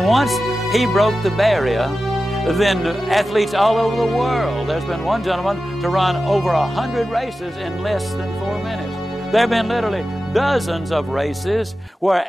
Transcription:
Already playing: viola section F#4
0.05 double bass section A1, cello section A2, violin section B4 B5
1.05 violin section A4 A5
1.57 double bass section B1, cello section B2, violin section G4 G5, viola section G4
2.68 violin section F#4 F#5
3.24 double bass section C#2, cello section C#3, violin section F4 F5, viola section G#4
4.47 violin section F#4 F#5
5.15 viola section F4, violin section F4 F5
7.41 double bass section F#1, cello section F#2, viola section C#4 A4, violin section F#4 F#5

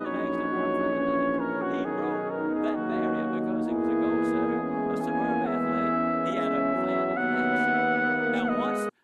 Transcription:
Already playing: trombone section D#4
0.04 tuba A#1, trombone F#3, french horn section C#4, flugelhorn C#5
0.49 trombone F#3
0.93 trombone E3, trombone section C#4
1.39 flugelhorn A#4
1.62 flugelhorn F#4
1.85 tuba B1, trombone D#3, french horn section B3, trombone section D#4, flugelhorn G#4
2.30 flugelhorn A#4
2.54 flugelhorn G#4
2.75 tuba D#2, trombone F#3, french horn section A#3, flugelhorn F#4
3.65 tuba E2, trombone E3, trombone section E4, flugelhorn G#4
4.58 french horn section G#3, trombone section C#4
5.01 french horn section A#3, flugelhorn G#5
5.46 trombone E3, french horn section G#3, trombone section B3, flugelhorn E5
5.90 french horn section C#4
6.32 trombone G#3, trombone section C#4, flugelhorn E5
6.75 trombone F#3, trombone section B3
7.17 tuba D#2, trombone F#3, french horn section B3, flugelhorn F#5
7.62 trombone B3
8.06 french horn section A#3, trombone A#3
8.49 french horn section G#3, flugelhorn D#5

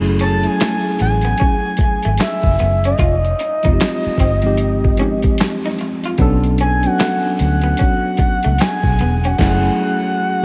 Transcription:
Already playing: fingered electric bass F#1, tine electric piano F#3 A3 C#4 E4 G#4
0.04 closed hi-hat
0.19 clean electric guitar C#4, analog synth lead A5, closed hi-hat
0.43 tine electric piano F#3 A3 C#4 E4 G#4, analog synth lead G#5, closed hi-hat
0.60 clean electric guitar A3, snare, clap, closed hi-hat
0.99 fingered electric bass A1, analog synth lead G#5, muted clean electric guitar stroke, closed hi-hat
1.21 clean electric guitar B3, closed hi-hat
1.38 clean electric guitar C#4, kick, closed hi-hat
1.77 muted fingered electric bass stroke, muted clean electric guitar stroke, kick, closed hi-hat
2.03 fingered electric bass G#1, clean electric guitar A3, closed hi-hat
2.18 analog synth lead E5, muted clean electric guitar stroke, snare, clap, closed hi-hat
2.43 fingered electric bass F#1, kick
2.59 fingered electric bass F#1, clean electric guitar B3, closed hi-hat
2.84 clean electric guitar C#4, analog synth lead D#5, closed hi-hat
2.99 fingered electric bass F1, clean electric guitar F4, kick, closed hi-hat
3.25 closed hi-hat
3.39 muted clean electric guitar stroke, closed hi-hat
3.63 fingered electric bass F1, tine electric piano F3 G#3 C4 D#4 F4, clean electric guitar D#4, kick, closed hi-hat
3.73 tine electric piano G4
3.80 snare, clap, closed hi-hat
4.06 muted fingered electric bass stroke
4.18 fingered electric bass G1, clean electric guitar C4, kick, closed hi-hat
4.42 tine electric piano F3 G#3 C4 D#4, closed hi-hat
4.46 tine electric piano G4
4.57 closed hi-hat
4.84 kick
4.97 fingered electric bass G#1, tine electric piano F3 G#3 C4 D#4 G4, clean electric guitar C#4, closed hi-hat
5.22 kick, closed hi-hat
5.38 snare, clap, closed hi-hat
5.66 clean electric guitar D#4
5.79 muted clean electric guitar stroke, closed hi-hat
6.04 clean electric guitar F4, closed hi-hat
6.18 fingered electric bass B1, tine electric piano F#3 B3 C#4 D4 A4, kick, closed hi-hat
6.44 closed hi-hat
6.58 clean electric guitar C#4, analog synth lead G#5, closed hi-hat
6.83 tine electric piano F#3 B3 C#4 D4 F#4, analog synth lead F#5, closed hi-hat
6.99 clean electric guitar A3, snare, clap, closed hi-hat
7.39 fingered electric bass D2, analog synth lead F#5, muted clean electric guitar stroke, closed hi-hat
7.61 clean electric guitar B3, closed hi-hat
7.77 clean electric guitar C#4, kick, closed hi-hat
8.17 muted clean electric guitar stroke, muted fingered electric bass stroke, kick, closed hi-hat
8.43 fingered electric bass C#2, clean electric guitar A3, closed hi-hat
8.58 analog synth lead G#5, muted clean electric guitar stroke, snare, clap, closed hi-hat
8.83 fingered electric bass B1, kick
8.99 fingered electric bass E1, clean electric guitar B3, closed hi-hat
9.24 clean electric guitar C#4, analog synth lead F#5, closed hi-hat
9.38 fingered electric bass F#1, tine electric piano F#3 A3 C#4 E4, kick, snare, crash
9.48 tine electric piano G#4

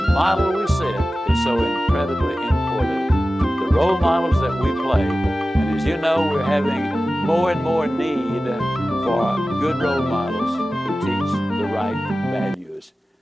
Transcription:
0.04 tin whistle F6, bodhran
0.09 grand piano F2, bagpipes F5
0.22 bagpipes F5 G5, tin whistle F6, bodhran
0.36 grand piano F4 A4 C5, bagpipes E5, tin whistle E6, bodhran
0.51 bagpipes E5 G5, tin whistle E6
0.55 bodhran
0.63 bagpipes G5, tin whistle D6
0.68 grand piano C2, bagpipes D5, bodhran
0.83 bagpipes C5, tin whistle C6, bodhran
0.97 grand piano F4 A4 C5, bagpipes A4, tin whistle A5, bodhran
1.13 bagpipes A4 C5, tin whistle A5
1.28 grand piano A#2, bagpipes A#4, tin whistle A#5, bodhran
1.46 bodhran
1.56 bagpipes A#4 C5, tin whistle A#5, bodhran
1.61 grand piano D4 F4 A#4
1.76 bodhran
1.89 grand piano F2, bagpipes D5, tin whistle D6, bodhran
2.09 bagpipes E5, tin whistle E6
2.19 grand piano D4 F4 A#4, bagpipes C5, tin whistle C6, bodhran
2.37 bagpipes A#4, tin whistle A#5, bodhran
2.48 grand piano C3, bagpipes A4 C5, tin whistle A5, bodhran
2.67 bodhran
2.79 grand piano C4 E4, bagpipes G4 C5, tin whistle G5, bodhran
2.84 grand piano G4
2.97 bodhran
3.09 grand piano G2, bagpipes A4 C5, tin whistle A5, bodhran
3.39 grand piano C4 E4, tin whistle D6, bodhran
3.44 grand piano G4, bagpipes C5, tin whistle C6
3.58 bodhran
3.68 bagpipes D5, bodhran
3.72 grand piano F2, bagpipes C5, tin whistle D6
3.77 tin whistle C6
3.89 bodhran
4.00 bagpipes C5 D5, tin whistle D6, bodhran
4.04 grand piano C4 F4 A4, tin whistle C6
4.31 bagpipes D5, tin whistle D6, bodhran
4.36 grand piano C2
4.49 bagpipes E5, tin whistle E6
4.61 bagpipes C5, tin whistle C6, bodhran
4.65 grand piano C4 F4 A4
4.76 bagpipes D5, tin whistle C6 D6
4.80 bagpipes C5, bodhran
4.92 tin whistle A5, bodhran
4.96 grand piano G2, bagpipes G4, tin whistle G5
5.10 bodhran
5.24 grand piano D4 G4 A#4, bodhran
5.41 bodhran
5.55 grand piano D2, bodhran
5.73 bodhran
5.86 grand piano D4 G4 A#4, bodhran
6.03 bodhran
6.16 grand piano G2, bagpipes A#4, tin whistle A#5
6.31 grand piano D3, bagpipes D5 E5, tin whistle D6
6.44 grand piano G3, bagpipes E5, tin whistle C6
6.48 bagpipes C5
6.63 grand piano A#3, bagpipes A#4, tin whistle A#5
6.76 grand piano D4, bagpipes G4, tin whistle G5
6.91 grand piano A#3, bagpipes C5, tin whistle A5
6.95 bagpipes A4
7.06 grand piano D3, bagpipes A#4, tin whistle A#5
7.23 grand piano G3, bagpipes A4, tin whistle A5
7.36 grand piano F2
7.54 grand piano C3
7.67 grand piano A3
7.85 grand piano C4
7.98 grand piano F4
8.15 grand piano C4
8.29 grand piano C3
8.47 grand piano A3
8.59 grand piano C2, bagpipes C5, tin whistle C6
8.76 grand piano G2, bagpipes E5, tin whistle E6
8.89 grand piano C3, bagpipes D5, tin whistle D6
9.03 bagpipes E5
9.07 grand piano F3, bagpipes C5, tin whistle C6
9.19 grand piano G3, bagpipes D5, tin whistle D6
9.37 grand piano F3, bagpipes C5, tin whistle C6
9.47 grand piano G2, bagpipes E5, tin whistle D6
9.52 bagpipes D5
9.68 grand piano C3, bagpipes E5, tin whistle E6
9.80 grand piano F2, bagpipes F5, tin whistle F6 G6
9.90 bagpipes G5
9.94 bagpipes E5
9.98 grand piano C3, bagpipes D5, tin whistle D6
10.06 bagpipes E5
10.11 grand piano F3, bagpipes D5, tin whistle D6
10.27 grand piano A3, bagpipes C5, tin whistle C6
10.39 grand piano C4, bagpipes D5, tin whistle D6
10.55 bagpipes D5 E5, tin whistle D6
10.59 grand piano A3
10.71 grand piano C3, bagpipes C5, tin whistle C6
10.88 grand piano F3, bagpipes A4, tin whistle A5
11.02 grand piano G2, bagpipes A#4, tin whistle C6
11.06 tin whistle A#5
11.20 grand piano D3, bagpipes D5, tin whistle D6
11.33 grand piano G3, bagpipes C5, tin whistle C6
11.50 grand piano A#3, bagpipes A#4, tin whistle A#5
11.62 grand piano D4, bagpipes G4, tin whistle A5
11.67 tin whistle G5
11.80 grand piano A#3, bagpipes A4, tin whistle A5
11.92 grand piano D3, bagpipes A#4, tin whistle A#5
12.06 grand piano G3, bagpipes C5
12.10 bagpipes G4, tin whistle G5
12.23 grand piano C3
12.39 grand piano G3

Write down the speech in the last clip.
model we set is so incredibly important. The role models that we play, and as you know, we're having more and more need for good role models who teach the right values.